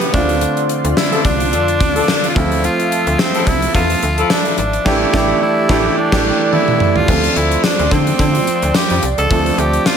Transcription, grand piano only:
0.00 0.16 C3 medium
0.00 0.14 A3 medium
0.00 0.10 G4 medium
0.00 0.10 B4 medium
0.13 2.32 D3 medium
0.13 2.32 A3 medium
0.13 2.32 C4 medium
0.13 2.33 F4 medium
2.35 4.54 F3 medium
2.35 4.54 A3 medium
2.35 4.55 C4 medium
2.35 4.55 F4 medium
4.85 5.05 E3 loud
4.85 5.05 A3 medium
4.85 5.06 D4 medium
4.85 5.06 G4 medium
5.13 5.33 E3 medium
5.13 5.33 A3 loud
5.13 5.34 D4 loud
5.13 5.34 G4 medium
5.68 5.88 E3 loud
5.68 5.89 A3 loud
5.68 5.89 D4 loud
5.68 5.90 G4 loud
6.12 6.31 E3 loud
6.12 6.31 A3 loud
6.12 6.31 D4 medium
6.12 6.31 G4 loud
7.07 9.26 F3 medium
7.07 9.26 A3 medium
7.07 9.27 C4 medium
7.07 9.27 D4 medium
7.07 9.27 A4 medium
9.30 9.97 F3 medium
9.30 9.97 A3 medium
9.30 9.97 C4 medium
9.30 9.97 D4 medium
9.30 9.97 A4 medium

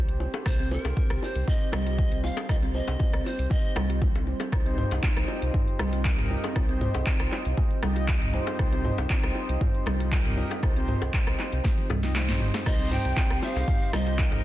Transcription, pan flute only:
0.46 0.74 C5 medium
0.72 1.24 A#4 medium
1.23 1.47 C5 loud
1.48 1.71 D#5 loud
1.73 2.25 D#5 loud
2.24 2.49 F5 loud
2.49 2.55 D#5 loud
2.75 3.27 D#5 loud
3.25 3.52 C5 medium
3.51 4.02 D#5 medium
12.67 12.94 D#5 loud
12.92 13.43 G5 loud
13.43 13.95 F5 loud
13.94 14.45 D#5 loud

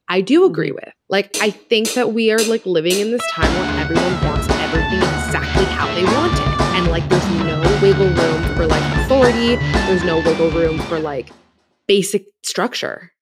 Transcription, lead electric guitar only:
3.20 3.43 E5 medium
3.46 4.16 F#5 medium
4.16 4.46 E5 medium
4.50 4.74 F#5 medium
4.75 5.02 A5 loud
5.03 5.54 F#5 loud
5.55 5.82 F#5 loud
5.83 6.05 E5 medium
6.06 6.81 D5 medium
7.41 7.66 E5 medium
7.63 8.64 F#5 medium
8.72 8.94 F#5 medium
8.94 9.01 A5 medium
9.22 9.75 B5 loud
9.76 9.99 A5 medium
10.03 10.25 A5 medium
10.29 11.00 D6 loud

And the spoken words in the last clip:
I do agree mm-hmm. with. Like I think that we are like living in this time where everyone wants everything exactly how they want it. And like there's mm-hmm. no wiggle room for like authority, there's no wiggle room mm-hmm. for like basic structure.